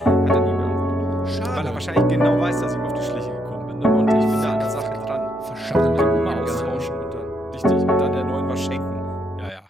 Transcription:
0.06 F#1 F#2 F#4 A4 C#5
0.30 F#4 A4 C#5
1.96 B1 B2 D4 B4 C#5
2.20 D4 B4 D5
3.84 A1 A2 F#4 A4 C#5
4.07 F#4 A4 E5
5.75 E2 E3 E4 G#4 B4
5.98 E4 G#4 C#5
7.64 F#1 F#2 F#4 A4 C#5
7.88 F#4 A4 C#5

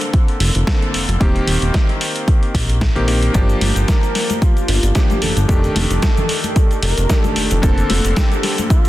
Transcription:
Already playing: D3 A#3 C4 A4
0.01 closed hi-hat
0.13 kick, closed hi-hat
0.28 closed hi-hat
0.40 F1, open hi-hat
0.55 F1, closed hi-hat
0.67 D3 A#3 C4 A4, kick, snare, closed hi-hat
0.82 closed hi-hat
0.94 F1, open hi-hat
1.08 F1, closed hi-hat
1.20 D#1 D#3 A#3 C4 G4, kick, closed hi-hat
1.36 closed hi-hat
1.47 D#1, open hi-hat
1.62 D#1, closed hi-hat
1.74 kick, snare, closed hi-hat
1.89 closed hi-hat
2.01 open hi-hat
2.16 closed hi-hat
2.28 kick, closed hi-hat
2.43 closed hi-hat
2.55 A#1, kick, open hi-hat
2.69 closed hi-hat
2.81 kick, snare, closed hi-hat
2.95 A#1 D#3 A#3 C4 G4, closed hi-hat
3.07 D#3 A#3 C4 G4, open hi-hat
3.23 closed hi-hat
3.33 G1 F3 A#3 D4 G4, kick, closed hi-hat, cabasa
3.49 closed hi-hat, cabasa
3.61 G1, open hi-hat, high conga
3.76 G1, closed hi-hat, cabasa
3.88 A#4, kick, snare, closed hi-hat, cabasa
4.03 closed hi-hat, cabasa
4.15 snare, open hi-hat
4.30 closed hi-hat, high conga, cabasa
4.41 F4, kick, closed hi-hat, cabasa
4.57 closed hi-hat, cabasa
4.68 G1, open hi-hat
4.83 G1, closed hi-hat, cabasa
4.95 F3 A#3 D4 G4, kick, snare, closed hi-hat, cabasa
5.10 closed hi-hat, high conga, cabasa
5.22 G1 A4, open hi-hat, low conga
5.37 G1, closed hi-hat, cabasa
5.48 F1 D#3 A3 D4 G4 A4, kick, closed hi-hat, cabasa
5.64 closed hi-hat, cabasa
5.76 F1, open hi-hat, high conga
5.90 F1, closed hi-hat, cabasa
6.02 kick, snare, closed hi-hat, cabasa
6.17 closed hi-hat, low conga, cabasa
6.29 open hi-hat
6.44 closed hi-hat, high conga, cabasa
6.56 kick, closed hi-hat, cabasa
6.71 closed hi-hat, cabasa
6.83 F1 A#4, open hi-hat
6.98 F1, closed hi-hat, cabasa
7.09 D#3 A3 D4 G4, kick, snare, closed hi-hat, cabasa
7.19 A4
7.24 closed hi-hat, high conga, cabasa
7.36 F1 A4, open hi-hat
7.51 F1, closed hi-hat, low conga, cabasa
7.62 F1 D3 A#3 C4 A4, kick, closed hi-hat, cabasa
7.78 closed hi-hat, cabasa
7.90 F1, open hi-hat, high conga
8.05 F1, closed hi-hat, cabasa
8.16 G4, kick, snare, closed hi-hat, cabasa
8.32 closed hi-hat, cabasa
8.43 snare, open hi-hat
8.58 closed hi-hat, high conga, cabasa
8.70 F4, kick, closed hi-hat, cabasa
8.85 closed hi-hat, cabasa

